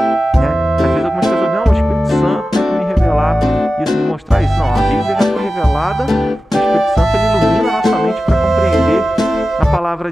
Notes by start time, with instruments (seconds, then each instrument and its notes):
Already playing: steel-string acoustic guitar A3 C4 E4 G4, accordion E5 G5
0.34 upright bass E2, accordion C5 E5, kick, closed hi-hat
0.78 steel-string acoustic guitar A3 C4 E4 G4, closed hi-hat
1.02 accordion E5 G5
1.22 steel-string acoustic guitar A3 C4 E4 G4, accordion C5 E5, snare, closed hi-hat
1.66 upright bass D2, accordion A4 D5, kick, closed hi-hat
2.09 steel-string acoustic guitar A3 C4 D4 F#4, accordion A4 C5, closed hi-hat
2.52 steel-string acoustic guitar A3 C4 D4 F#4, accordion A4 D5, snare, closed hi-hat
2.96 upright bass A1, accordion D5 F#5, kick, closed hi-hat
3.41 steel-string acoustic guitar A3 C4 D4 F#4, closed hi-hat
3.86 steel-string acoustic guitar A3 C4 D4 F#4, snare, closed hi-hat
4.30 upright bass G1, accordion D5 G5, violin D5, kick, closed hi-hat
4.40 violin E5, accordion G5
4.48 violin E5, accordion E5 G5
4.63 violin F#5, accordion F#5 A5
4.72 steel-string acoustic guitar A3, violin G5, accordion B5
4.76 steel-string acoustic guitar B3 D4 G4, accordion G5, closed hi-hat
5.00 violin E5, accordion G5
5.06 accordion E5
5.16 steel-string acoustic guitar A3, violin D5, accordion A5
5.20 steel-string acoustic guitar B3 D4 G4, accordion D5, snare, closed hi-hat
5.34 violin G5 A5, accordion C6
5.38 accordion B5
5.43 accordion G5
5.64 upright bass D2, kick, closed hi-hat
6.08 steel-string acoustic guitar A3 B3 D4 G4, closed hi-hat
6.51 steel-string acoustic guitar A3 B3 D4 G4, violin D5, accordion D5 G5, snare, closed hi-hat
6.96 upright bass A1, violin E5, accordion E5 A5, kick, closed hi-hat
7.41 steel-string acoustic guitar A3 C4 E4 A4, closed hi-hat
7.64 violin F#5, accordion F#5 A5
7.84 steel-string acoustic guitar A3 C4 E4 A4, violin C5, accordion C5 F#5, snare, closed hi-hat
8.07 violin C5, accordion C5 E5
8.28 upright bass E2, violin C5, accordion C5 E5, kick, closed hi-hat
8.73 steel-string acoustic guitar A3 C4 E4 A4, closed hi-hat
9.18 steel-string acoustic guitar A3 C4 E4 A4, violin C5, accordion C5 E5, snare, closed hi-hat
9.63 upright bass D2, violin A4, accordion A4 D5, kick, closed hi-hat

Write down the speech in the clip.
Né? Às vezes algumas pessoas dizem, não, o Espírito Santo tem que me revelar isso, me mostrar isso. Não, a Bíblia já foi revelada e o Espírito Santo ele ilumina a nossa mente para compreender a palavra